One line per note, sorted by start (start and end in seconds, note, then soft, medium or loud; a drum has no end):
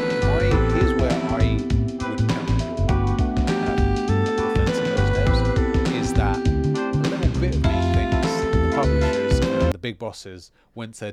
0.00 0.54 A3 medium
0.00 0.52 B3 medium
0.00 0.53 D4 medium
0.00 0.52 E4 medium
0.00 0.54 F#4 medium
0.00 0.54 B4 loud
0.00 0.53 F#5 loud
0.10 snare medium
0.10 closed hi-hat soft
0.21 0.35 G1 loud
0.21 0.37 F#4 medium
0.21 0.37 G4 medium
0.21 0.37 B4 medium
0.21 closed hi-hat medium
0.40 0.49 G1 medium
0.40 closed hi-hat soft
0.51 0.73 A1 loud
0.51 0.80 B3 medium
0.51 0.79 C4 medium
0.51 0.80 C4 medium
0.51 0.80 E4 medium
0.51 0.79 G4 medium
0.51 0.80 G4 medium
0.51 1.02 A4 loud
0.51 0.79 B4 loud
0.51 kick loud
0.51 closed hi-hat medium
0.70 closed hi-hat soft
0.81 1.93 B3 medium
0.81 1.93 C4 medium
0.81 1.94 E4 medium
0.81 1.94 G4 medium
0.81 kick medium
0.81 closed hi-hat medium
0.99 1.59 E4 medium
0.99 muted fingered electric bass stroke soft
0.99 kick medium
0.99 snare medium
0.99 closed hi-hat soft
1.10 snare loud
1.10 clap medium
1.10 closed hi-hat medium
1.29 muted fingered electric bass stroke soft
1.29 closed hi-hat medium
1.40 1.54 A1 medium
1.40 kick medium
1.40 closed hi-hat medium
1.59 closed hi-hat medium
1.70 1.84 A2 loud
1.70 kick medium
1.70 closed hi-hat medium
1.88 closed hi-hat medium
1.99 2.15 C4 medium
1.99 2.15 G4 medium
1.99 2.15 B4 medium
1.99 muted fingered electric bass stroke soft
1.99 closed hi-hat medium
2.18 2.27 A2 loud
2.18 closed hi-hat soft
2.30 2.58 B5 medium
2.30 muted fingered electric bass stroke soft
2.30 snare loud
2.30 clap medium
2.30 closed hi-hat medium
2.48 2.56 A1 medium
2.48 snare medium
2.48 closed hi-hat medium
2.59 2.87 E5 medium
2.59 closed hi-hat medium
2.77 2.86 F#1 medium
2.77 closed hi-hat soft
2.88 3.11 G1 loud
2.88 3.17 A3 medium
2.88 3.17 B3 medium
2.88 3.18 D4 medium
2.88 3.17 F#4 medium
2.88 3.18 F#4 loud
2.88 3.17 G4 medium
2.88 3.17 B4 medium
2.88 kick loud
2.88 closed hi-hat medium
3.07 closed hi-hat soft
3.19 4.31 A3 medium
3.19 4.31 B3 medium
3.19 4.31 D4 medium
3.19 4.32 F#5 loud
3.19 kick medium
3.19 closed hi-hat medium
3.37 muted fingered electric bass stroke soft
3.37 kick medium
3.37 snare medium
3.37 closed hi-hat soft
3.48 4.10 G4 medium
3.48 snare loud
3.48 clap loud
3.48 closed hi-hat medium
3.66 muted fingered electric bass stroke soft
3.66 closed hi-hat medium
3.78 3.91 G1 medium
3.78 kick medium
3.78 closed hi-hat medium
3.96 closed hi-hat medium
4.08 4.21 G2 loud
4.08 4.70 A4 loud
4.08 closed hi-hat medium
4.26 closed hi-hat medium
4.37 4.52 F#4 medium
4.37 4.53 G4 medium
4.37 4.53 B4 medium
4.37 muted fingered electric bass stroke soft
4.37 closed hi-hat medium
4.55 4.64 G2 loud
4.55 kick medium
4.55 closed hi-hat soft
4.67 4.97 B4 loud
4.67 snare loud
4.67 clap medium
4.67 closed hi-hat medium
4.85 snare medium
4.85 closed hi-hat medium
4.96 5.10 G1 loud
4.96 5.12 F#4 medium
4.96 5.12 G4 medium
4.96 5.12 B4 medium
4.96 5.59 B4 loud
4.96 closed hi-hat medium
5.15 5.24 G1 medium
5.15 closed hi-hat soft
5.26 5.48 A1 loud
5.26 5.55 B3 medium
5.26 5.54 C4 medium
5.26 5.55 C4 medium
5.26 5.55 E4 medium
5.26 5.54 G4 medium
5.26 5.55 G4 medium
5.26 5.55 B4 medium
5.26 kick loud
5.26 closed hi-hat medium
5.45 closed hi-hat soft
5.56 6.45 B3 medium
5.56 6.45 C4 medium
5.56 6.45 E4 medium
5.56 6.46 G4 medium
5.56 5.88 A4 medium
5.56 kick medium
5.56 closed hi-hat medium
5.74 muted fingered electric bass stroke soft
5.74 kick medium
5.74 snare medium
5.74 closed hi-hat soft
5.86 7.05 G4 medium
5.86 snare loud
5.86 clap medium
5.86 closed hi-hat medium
6.04 muted fingered electric bass stroke soft
6.04 closed hi-hat medium
6.15 6.29 A1 medium
6.15 kick medium
6.15 closed hi-hat medium
6.34 closed hi-hat medium
6.45 6.59 D2 medium
6.45 7.58 A3 medium
6.45 7.58 C4 medium
6.45 7.58 E4 medium
6.45 7.58 G4 medium
6.45 kick medium
6.45 closed hi-hat medium
6.64 6.72 D3 loud
6.64 closed hi-hat medium
6.75 6.90 D4 medium
6.75 6.90 G4 medium
6.75 6.90 C5 medium
6.75 closed hi-hat medium
6.93 7.02 D3 loud
6.93 closed hi-hat soft
7.05 snare loud
7.05 clap loud
7.05 closed hi-hat medium
7.23 7.32 B1 medium
7.23 kick medium
7.23 snare medium
7.23 closed hi-hat medium
7.34 7.48 C2 loud
7.34 closed hi-hat medium
7.52 7.61 D2 medium
7.52 closed hi-hat soft
7.64 7.99 F2 loud
7.64 8.48 A3 medium
7.64 8.48 C4 medium
7.64 7.79 E4 medium
7.64 7.79 F4 medium
7.64 8.26 F4 medium
7.64 8.49 G4 medium
7.64 7.79 A4 loud
7.64 8.49 E5 medium
7.64 kick loud
7.64 closed hi-hat medium
7.64 crash medium
7.82 closed hi-hat medium
7.94 kick medium
7.94 closed hi-hat medium
8.12 8.22 E4 medium
8.12 8.22 F4 medium
8.12 8.22 A4 medium
8.12 kick medium
8.12 snare medium
8.12 closed hi-hat soft
8.23 8.39 E4 medium
8.23 8.39 F4 medium
8.23 8.39 A4 medium
8.23 8.85 A4 loud
8.23 snare loud
8.23 clap medium
8.23 closed hi-hat medium
8.42 muted fingered electric bass stroke soft
8.42 closed hi-hat medium
8.53 8.67 E2 medium
8.53 9.24 A3 medium
8.53 9.25 C4 medium
8.53 9.25 E4 medium
8.53 9.25 G4 medium
8.53 kick medium
8.53 closed hi-hat medium
8.71 8.81 E4 medium
8.71 8.81 F4 medium
8.71 8.81 A4 medium
8.71 closed hi-hat medium
8.83 9.05 D2 loud
8.83 9.45 B4 loud
8.83 closed hi-hat medium
9.01 9.11 E4 medium
9.01 9.11 F4 medium
9.01 9.11 A4 medium
9.01 closed hi-hat medium
9.13 closed hi-hat medium
9.31 9.40 C2 loud
9.31 9.71 A3 medium
9.31 9.72 C4 medium
9.31 9.72 E4 medium
9.31 9.72 G4 medium
9.31 kick loud
9.31 closed hi-hat soft
9.42 9.72 C5 loud
9.42 muted fingered electric bass stroke soft
9.42 snare loud
9.42 clap loud
9.42 closed hi-hat medium
9.60 9.69 E2 medium
9.60 9.70 E4 medium
9.60 9.70 F4 medium
9.60 9.70 A4 medium
9.60 snare medium
9.60 closed hi-hat medium